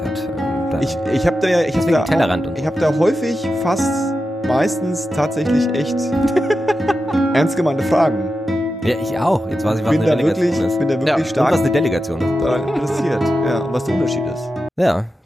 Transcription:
0.00 0.36 A2 medium
0.05 0.24 D#4 medium
0.38 1.91 A2 medium
0.38 0.76 C#4 medium
1.05 1.44 D#4 medium
1.74 1.93 E4 medium
2.08 5.41 A2 medium
2.08 2.46 C#4 medium
2.76 3.14 D#4 medium
3.44 3.63 E4 medium
3.78 4.15 C#4 medium
4.44 4.81 D#4 medium
5.11 5.30 E4 medium
5.45 7.09 A2 medium
5.45 5.82 B3 medium
6.12 6.49 C#4 medium
6.80 6.98 D#4 medium
7.12 8.65 A2 medium
7.12 7.51 C#4 medium
7.80 8.18 D#4 medium
8.48 8.67 E4 medium
8.82 12.17 A2 medium
8.82 9.20 E4 medium
9.51 9.70 D#4 medium
9.85 10.23 E4 medium
10.52 10.89 E4 medium
11.19 11.38 D#4 medium
11.52 11.90 E4 medium
12.20 13.86 C#3 medium
12.20 12.58 E4 medium
12.88 13.07 D#4 medium
13.21 13.59 E4 medium
13.88 14.69 B2 medium
13.88 14.26 E4 medium
14.56 14.69 D#4 medium

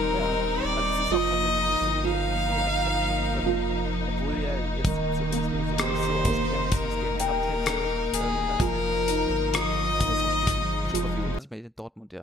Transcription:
0.00 0.60 D#1 medium
0.00 1.07 D#3 medium
0.00 1.06 G3 medium
0.00 1.09 C4 medium
0.00 1.12 D#4 soft
0.00 11.39 D#4 medium
0.00 0.60 G4 soft
0.00 0.66 A#4 medium
0.65 1.08 D#1 medium
0.65 1.13 D5 medium
1.10 1.76 F1 loud
1.10 2.03 F3 medium
1.10 4.82 F3 medium
1.10 10.45 A#3 medium
1.10 2.07 D#5 medium
1.58 2.50 D#4 soft
1.81 3.40 G1 medium
2.04 3.44 F3 soft
2.04 3.91 F5 medium
2.51 4.34 D#4 soft
3.43 4.33 F1 medium
3.43 4.82 F3 soft
4.38 4.86 F1 medium
4.84 5.51 D#1 medium
4.84 8.56 D#3 medium
4.84 8.57 D#3 medium
4.84 kick medium
4.84 closed hi-hat medium
5.32 6.25 A#3 soft
5.32 closed hi-hat medium
5.54 7.21 F1 medium
5.78 7.63 G4 soft
5.78 6.75 C5 medium
5.78 cross-stick loud
5.78 closed hi-hat medium
6.03 closed hi-hat soft
6.25 8.10 A#3 soft
6.25 kick medium
6.25 closed hi-hat medium
6.72 7.20 A#4 medium
6.72 kick medium
6.72 closed hi-hat medium
7.20 8.09 D#1 medium
7.20 8.15 A#4 medium
7.20 8.56 G5 soft
7.20 closed hi-hat medium
7.66 cross-stick medium
7.66 closed hi-hat medium
8.13 8.57 D#1 medium
8.13 8.63 G#4 medium
8.13 closed hi-hat medium
8.60 9.26 F1 loud
8.60 9.53 F3 medium
8.60 11.39 F3 medium
8.60 9.57 A#4 medium
8.60 kick medium
8.60 closed hi-hat medium
9.08 10.00 D#4 soft
9.08 closed hi-hat medium
9.29 10.90 G1 medium
9.54 10.92 F3 soft
9.54 11.39 D#5 medium
9.54 cross-stick medium
9.54 closed hi-hat medium
10.00 11.39 D#4 soft
10.00 kick medium
10.00 closed hi-hat medium
10.47 11.39 G#3 medium
10.47 kick medium
10.47 closed hi-hat medium
10.94 11.39 F1 loud
10.94 11.39 F3 medium
10.94 closed hi-hat medium

